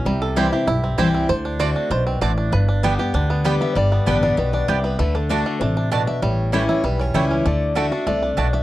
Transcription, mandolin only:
\new Staff \with { instrumentName = "Mandolin" } { \time 4/4 \key g \major \tempo 4 = 195 r4 <c' e' c'' g''>8 r4. <c' e' c'' g''>8 r8 | r4 <c' fis' d'' a''>8 r4. <c' fis' d'' a''>8 r8 | r4 <b g' d'' g''>8 r4. <b g' d'' g''>8 r8 | r4 <b g' d'' g''>8 r4. <b g' d'' g''>8 r8 |
r4 <a fis' d'' a''>8 r4. <a fis' d'' a''>8 r8 | r4 <a e' cis'' g''>8 r4. <a e' cis'' g''>8 r8 | r4 <a fis' d'' a''>8 r4. <a fis' d'' a''>8 r8 | }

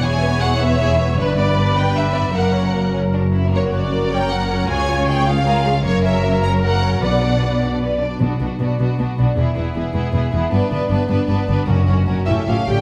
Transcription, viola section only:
\new Staff \with { instrumentName = "Viola section" } { \time 6/8 \key b \minor \tempo 4. = 103 cis''2. | b'2. | ais'2~ ais'16 r8. | fis'4. ais'4. |
cis''4. gis'8 ais'8 gis'8 | ais'2. | d''2~ d''16 r8. | b8 b8 b8 b8 b8 b8 |
b8 b8 b8 b8 b8 b8 | b8 b8 b8 b8 b8 b8 | cis'8 cis'8 cis'8 cis'8 cis'8 cis'8 | }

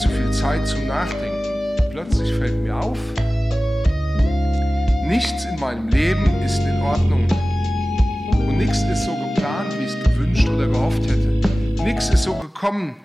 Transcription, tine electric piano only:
\new Staff \with { instrumentName = "Tine electric piano" } { \time 6/8 \key ges \lydian \tempo 4. = 58 << { r2. | r2. | r2. | r2. |
r2. | r2 <e'' gis''>16 <ees'' ges''>8 <cis'' e''>16 | } \\ { <aes c' ees' g' bes'>2. | <a cis' e' gis' b'>2. | <aes des' ees' f' c''>2. | <aes des' f' ges' bes'>2. |
<aes bes c' ees' g' bes'>2. | <a cis' e' gis' b'>2. | } >> }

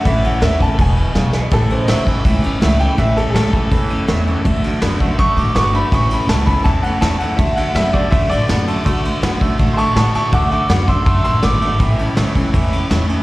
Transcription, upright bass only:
\new Staff \with { instrumentName = "Upright bass" } { \clef bass \time 4/4 \key a \major \tempo 4 = 163 a,,4 dis,4 e,,4 b,,4 | a,,4 cis,4 cis,8 e,8 cis,4 | a,,4 cis,4 e,4 e,4 | d,4 fis,4 fis,8 a,8 g,,4 |
a,,4 cis,4 e,4 e,4 | d,4 fis,4 fis,8 a,8 fis,4 | d,4 fis,4 a,4 a,4 | d,4 fis,4 fis,8 a,8 gis,,4 |
a,,4 cis,4 e,4 e,4 | }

